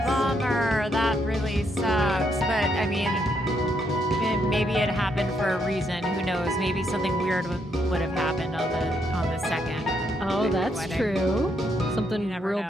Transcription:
Already playing: C#2 F5 G#5
0.07 C#4 F4 G#4, cross-stick, closed hi-hat, high conga
0.18 G#1 C#4 F4 G#4, closed hi-hat, high conga
0.28 kick, closed hi-hat, low conga
0.40 cross-stick
0.49 C#4 F4 G#4, closed hi-hat, low conga
0.61 closed hi-hat
0.71 kick, closed hi-hat
0.92 C#2 C#4 F4 G#4, cross-stick, closed hi-hat
1.03 C#4 F4 G#4, closed hi-hat
1.13 kick, closed hi-hat
1.34 cross-stick, closed hi-hat, high conga, low conga
1.45 closed hi-hat, high conga
1.56 F#2, kick, closed hi-hat
1.77 C#4 F#4 A#4, cross-stick, closed hi-hat, high conga
1.88 C#2 C#4 F#4 A#4, closed hi-hat, high conga
1.98 C#5 G#5, kick, closed hi-hat, low conga
2.10 cross-stick
2.19 C#4 F#4 A#4 D#5 F#5, closed hi-hat, low conga
2.31 closed hi-hat
2.41 F#5 A#5, kick, closed hi-hat
2.61 F#2 C#4 F#4 G#4 F#5 A#5, cross-stick, closed hi-hat
2.72 C#4 F#4 A#4, closed hi-hat
2.83 kick, closed hi-hat
2.95 cross-stick
3.04 G#5 B5, closed hi-hat, high conga, low conga
3.14 B5, closed hi-hat, high conga
3.21 B5
3.26 B1 B5, kick, closed hi-hat
3.36 B5
3.43 D#4 B5, high conga, low conga
3.47 F#4 B4 B5, cross-stick, closed hi-hat
3.57 F#2 D#4 F#4 B4 B5, closed hi-hat
3.66 B5, kick, closed hi-hat, low conga
3.74 B5
3.79 B5, cross-stick
3.88 D#4 F#4 B4 B5, closed hi-hat, low conga
3.95 B5
4.01 B5, closed hi-hat
4.11 B5, kick, snare
4.18 B5
4.22 B5, snare
4.30 B1 D#4 F#4 B4 B5
4.41 D#4 F#4 B4, high tom
4.53 D#5 G#5, kick, mid tom, high conga
4.64 high conga
4.74 D#5 F#5, floor tom, low conga
4.86 floor tom, low conga
4.96 B1, kick, closed hi-hat
5.16 D#4 F#4 B4 D#5 F#5, cross-stick, closed hi-hat
5.27 B1 D#4 F#4 B4, closed hi-hat
5.38 D#5 G#5, kick, closed hi-hat
5.50 cross-stick, high conga
5.60 D#5 F#5, closed hi-hat, low conga
5.71 closed hi-hat, high conga
5.81 kick, closed hi-hat
6.02 F#2 D#4 F#4 B4 F#5 A#5, cross-stick, closed hi-hat
6.13 D#4 F#4 B4, closed hi-hat
6.24 kick, closed hi-hat
6.35 B1, cross-stick
6.44 F#2 D#4 F#4 G#4 G#5 B5, closed hi-hat, low conga
6.54 B5, closed hi-hat
6.61 B5
6.66 F#1 B5, kick, closed hi-hat
6.76 B5
6.83 C#4 B5
6.87 F#4 B4 B5, cross-stick, closed hi-hat
6.98 F#1 C#4 F#4 B4 B5, closed hi-hat
7.05 B5
7.09 kick, closed hi-hat
7.13 B5
7.20 cross-stick, high conga
7.30 closed hi-hat, low conga
7.42 closed hi-hat, high conga
7.52 kick, closed hi-hat
7.73 C#2 C#4 F#4 A#4, cross-stick, closed hi-hat
7.84 C#4 F#4 A#4, closed hi-hat
7.95 C#5 G#5, kick, closed hi-hat
8.06 F#1
8.16 B1 C#4 F#4 B4 C#5 F#5, cross-stick, closed hi-hat, low conga
8.28 closed hi-hat
8.38 E1, kick, closed hi-hat
8.58 E4 G#4 B4 D#5 F#5, cross-stick, closed hi-hat
8.66 E4 F#5
8.70 E1 G#4 B4 F#5, closed hi-hat
8.80 F#5, kick, closed hi-hat
8.90 F#5, cross-stick, high conga
8.97 F#5
9.02 F#5, closed hi-hat, low conga
9.12 F#5, closed hi-hat, high conga
9.22 B4 E5, kick, closed hi-hat
9.43 B1 E4 G#4 A#4 E5 G#5, cross-stick, closed hi-hat
9.55 E4 G#4 B4, closed hi-hat
9.66 kick, closed hi-hat
9.78 E1, cross-stick
9.86 B1 E4 G#4 B4 F#5 A#5, closed hi-hat, low conga
9.99 closed hi-hat
10.09 F#1, kick, closed hi-hat
10.30 C#4 F#4 A#4, cross-stick, closed hi-hat, high conga
10.41 F#1 C#4 F#4 G#4, closed hi-hat
10.51 kick, closed hi-hat
10.62 cross-stick
10.72 closed hi-hat, low conga
10.84 closed hi-hat, high conga
10.94 kick, closed hi-hat, high conga
11.15 C#2 C#4 F#4 A#4, cross-stick, closed hi-hat
11.26 C#4 F#4 A#4, closed hi-hat, low conga
11.37 kick, closed hi-hat
11.48 F#1, high conga
11.58 A#1 C#4 F#4 A#4, cross-stick, closed hi-hat, low conga
11.70 closed hi-hat, low conga
11.79 B1 D#4 F#4 B4 D#6, kick, crash, high conga

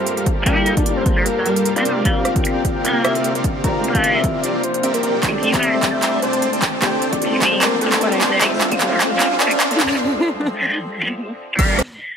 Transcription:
Already playing: G1 G3 A#3 D4 F4 G4 A4 A#4 C5 F5 A5, riser
0.07 closed hi-hat
0.17 G1 G3 G4 A4 A#4 F5, closed hi-hat
0.26 kick, closed hi-hat
0.45 G1 G3 D4 F4 G4 A4 A#4 F5 G5, kick, closed hi-hat
0.66 closed hi-hat
0.75 G3 A#3 D4 F4 A4 A#4 D5 A5, kick, closed hi-hat
0.86 closed hi-hat
0.97 C5
1.06 G1 G3 G4, kick, closed hi-hat
1.26 A#4, closed hi-hat
1.46 G2 G3 G4 A4 A#4 F5, closed hi-hat
1.56 closed hi-hat
1.65 closed hi-hat
1.76 G2 C4 G4 A#4 D5 F5, closed hi-hat
1.85 C3 A#3, closed hi-hat
2.04 C2 C3 C4 D4 F4 A#4 F5, kick, closed hi-hat
2.25 cross-stick, closed hi-hat
2.34 C2 C3 C4 D4 F4 G4 A#4 D5 F5 G5, kick, closed hi-hat
2.45 closed hi-hat
2.65 C2 C4 G4 A#4 D5 F5, kick, closed hi-hat
2.76 G5
2.85 closed hi-hat
3.05 C2 C4 G4 A#4 D5 E5 F5, cross-stick, closed hi-hat
3.15 closed hi-hat
3.24 closed hi-hat
3.35 C2 C4 G4 A#4 D5 F5, closed hi-hat
3.44 kick, closed hi-hat
3.63 C2 C3 C4 D4 F4 G4 A#4 D5 F5 A#5, kick, closed hi-hat
3.84 closed hi-hat
3.93 C2 C3 C4 D4 F4 G4 A#4 D5 F5, kick, closed hi-hat
4.04 closed hi-hat
4.15 E5
4.24 C2 C4 G4 A#4 F5, kick, closed hi-hat
4.44 D5, closed hi-hat
4.63 C5, closed hi-hat
4.74 closed hi-hat
4.83 C2 C4 G4 A#4 D5 E5, closed hi-hat
4.94 A#4, closed hi-hat
5.03 C2 C4 G4 A#4 D5 G5, closed hi-hat
5.22 C2 C3 A3 C4 D4 G4 A4 D5 A5, kick, clap, closed hi-hat
5.43 closed hi-hat
5.52 C2 C3 C4 D4 G4 A4 E5, kick, clap, closed hi-hat
5.63 closed hi-hat
5.83 C2 C4 D5 G5 A5, kick, clap, closed hi-hat
5.94 E5
6.02 clap, closed hi-hat
6.22 C2 C4 C5 D5 G5 A5, closed hi-hat
6.33 closed hi-hat
6.42 closed hi-hat
6.53 C2 C4 C5 D5 G5 A5, closed hi-hat
6.62 kick, clap, closed hi-hat
6.81 C2 C3 C4 D4 G4 A4 C5 D5 G5 A5, kick, clap, closed hi-hat
7.02 closed hi-hat
7.11 C2 C3 C4 D4 G4 C5 D5 G5 A5, kick, closed hi-hat
7.15 A4
7.22 closed hi-hat
7.33 C5
7.42 C2, kick, clap, closed hi-hat
7.61 A#4, clap, closed hi-hat
7.81 C2 C4 A4 C5 D5 G5 A5, closed hi-hat
7.92 clap, closed hi-hat
8.01 closed hi-hat
8.12 C2 C4 C5 D5 G5 A5, closed hi-hat
8.21 clap, closed hi-hat
8.40 D2 D3 F3 C4 D4 E4 F4 A4 C5 E5, kick, clap, closed hi-hat
8.61 clap, closed hi-hat
8.70 D2 D3 D4 F4 C5 F5, kick, closed hi-hat
8.81 clap, closed hi-hat
9.00 D2 D4 A4 C5 F5, kick, clap, closed hi-hat
9.11 F5
9.20 clap, closed hi-hat
9.40 D2 D4 A4 C5 D5 E5 F5, clap, closed hi-hat
9.51 closed hi-hat
9.60 clap, closed hi-hat
9.71 D2 D4 A4 C5 E5 F5, closed hi-hat
9.80 kick, clap, closed hi-hat
11.59 G1 G3 G4 A4 A#4 D5 F5 F6, kick, closed hi-hat, crash, downlifter
11.79 cross-stick, closed hi-hat

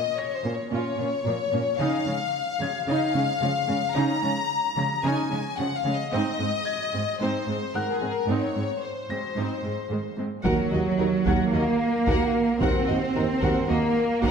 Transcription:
Already playing: D#5 G#6
0.18 C#5 A#6
0.36 C5
0.44 A#2 A#3 C#4
0.54 C#5
0.71 A#2 C#4 F4 C#5
0.98 A#2 A#3 C#4
1.26 A#2 F3 A#3
1.52 A#2 A#3 C#4
1.79 C#3 C#4 D#4 F5
2.06 C#3 G#3 C#4
2.60 C#3 G#3 C#4 G#6
2.87 C#3 C#4 D#4 F5
3.14 C#3 G#3 C#4
3.42 C#3 F3 G#3
3.68 C#3 G#3 C#4
3.95 C#3 C#4 D#4 A#5
4.22 C#3 G#3 C#4
4.77 C#3 G#3 C#4 A#6
5.04 C#3 C#4 D#4 G#5
5.31 C#3 G#3 C#4
5.57 C#3 F3 G#3 F#5
5.76 F5
5.85 C#3 G#3 C#4
5.94 D#5
6.11 G#2 C4 D#4 D#5
6.39 G#2 G#3 C4
6.65 G#6
6.93 G#2 G#3 C4
7.20 G#2 C4 D#4 C5
7.47 G#2 G#3 C4
7.74 G#2 D#3 G#3 A#4 F#5 F#6
7.92 G#4
8.01 G#2 G#3 C4
8.12 A#4
8.28 G#2 C4 D#4 C#5
8.56 G#2 G#3 C4
8.83 C5
9.09 G#2 G#3 C4 A#6
9.36 G#2 C4 D#4
9.63 G#2 G#3 C4
9.90 G#2 D#3 G#3
10.17 G#2 G#3 C4
10.44 D#2 F#3 F#4 A#4 F#5, taiko
10.72 D#2 F#4 D#5
10.99 D#2 D#4 F#4 A#4
11.26 D#2 F#4 A#4 F#5 G#6, taiko
11.52 D#2 A#3 F#4 A#4 D#5
12.07 D#2 F#4 A#4 F#5, taiko
12.61 D#2 C4 F#4 A#4 C5 F#5, taiko
12.88 D#2 F#4 D#5
13.15 D#2 D#4 F#4 A#4
13.41 D#2 F#4 A#4 F#5, taiko
13.68 D#2 A#3 F#4 A#4 D#5
14.23 D#2 D#4 F#4 A#4 D#5 F#5, taiko

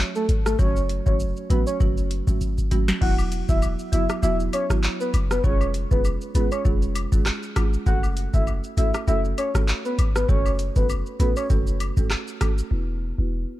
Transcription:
0.15 A4, shaker
0.29 G#1, closed hi-hat, shaker
0.46 A4, cross-stick, shaker
0.59 F#1 F#3 A3 C#4 F#4 C#5, kick, shaker
0.76 shaker
0.89 closed hi-hat, shaker
1.06 F#1 F#3 A3 C#4 F#4 C#5, kick, shaker
1.20 shaker
1.37 shaker
1.50 A1 F#3 A3 C#4 F#4 B4, closed hi-hat, shaker
1.67 C#5, shaker
1.80 F#1 F#3 A3 C#4 F#4, kick, shaker
1.97 shaker
2.11 closed hi-hat, shaker
2.27 G#1 F#3 A3 C#4 F#4, kick, shaker
2.41 kick, shaker
2.58 kick, shaker
2.71 F#3 A3 C#4 F#4, kick, closed hi-hat, shaker
2.88 snare, shaker
3.01 E1 F#3 B3 E4 F#4 F#5, kick, crash
3.18 high woodblock, shaker
3.32 closed hi-hat, cabasa, shaker
3.49 E1 F#3 B3 E4 F#4 E5, kick, shaker
3.62 high woodblock, shaker
3.79 shaker
3.92 F#1 F#3 B3 E4 F#4 E5, closed hi-hat, cabasa, shaker
4.09 cross-stick, high woodblock, shaker
4.23 E1 F#3 B3 E4 F#4 E5, shaker
4.40 shaker
4.53 C#5, closed hi-hat, cabasa, high woodblock, shaker
4.70 F#3 B3 E4 F#4, kick, cross-stick, shaker
4.83 clap, shaker
5.00 B4, shaker
5.14 F#1, closed hi-hat, cabasa, high woodblock, shaker
5.31 B4, cross-stick, shaker
5.44 F1 G#3 C#4 F4 G#4 C#5, kick, shaker
5.61 high woodblock, shaker
5.74 closed hi-hat, cabasa, shaker
5.91 F1 G#3 C#4 F4 G#4 B4, kick, shaker
6.05 high woodblock, shaker
6.21 shaker
6.35 G#1 G#3 C#4 F4 G#4 B4, closed hi-hat, cabasa, shaker
6.52 C#5, high woodblock, shaker
6.65 F1 G#3 C#4 F4 G#4, kick, shaker
6.82 shaker
6.95 closed hi-hat, cabasa, high woodblock, shaker
7.12 F#1 G#3 C#4 F4 G#4, kick, shaker
7.26 cross-stick, clap, shaker
7.43 shaker
7.56 G#3 C#4 F4 G#4, kick, cross-stick, closed hi-hat, cabasa, high woodblock, shaker
7.73 shaker
7.86 F#1 A3 C#4 F#4 A4 F#5, kick, shaker
8.03 high woodblock, shaker
8.17 closed hi-hat, cabasa, shaker
8.33 F#1 A3 C#4 F#4 A4 E5, kick, shaker
8.47 high woodblock, shaker
8.64 shaker
8.77 G#1 A3 C#4 F#4 A4 E5, closed hi-hat, cabasa, shaker
8.94 cross-stick, high woodblock, shaker
9.07 F#1 A3 C#4 F#4 A4 E5, shaker
9.25 shaker
9.38 C#5, closed hi-hat, cabasa, high woodblock, shaker
9.55 A3 C#4 F#4 A4, kick, cross-stick, shaker
9.68 clap, shaker
9.85 B4, shaker
9.99 G#1, closed hi-hat, cabasa, high woodblock, shaker
10.15 B4, cross-stick, shaker
10.29 F#1 A3 C#4 F#4 A4 C#5, kick, shaker
10.46 high woodblock, shaker
10.59 closed hi-hat, cabasa, shaker
10.76 F#1 A3 C#4 F#4 A4 B4, kick, shaker
10.89 high woodblock, shaker
11.06 shaker
11.19 A1 A3 C#4 F#4 A4 B4, closed hi-hat, cabasa, shaker
11.36 C#5, high woodblock, shaker
11.50 F#1 A3 C#4 F#4 A4, kick, shaker
11.67 shaker
11.80 closed hi-hat, cabasa, high woodblock, shaker
11.97 G#1 A3 C#4 F#4 A4, kick, shaker
12.10 cross-stick, clap, shaker
12.27 shaker
12.41 A3 C#4 F#4 A4, kick, cross-stick, closed hi-hat, cabasa, high woodblock, shaker
12.58 shaker
12.71 E1 B3 E4 F#4 B4
13.18 E1 B3 E4 F#4 B4

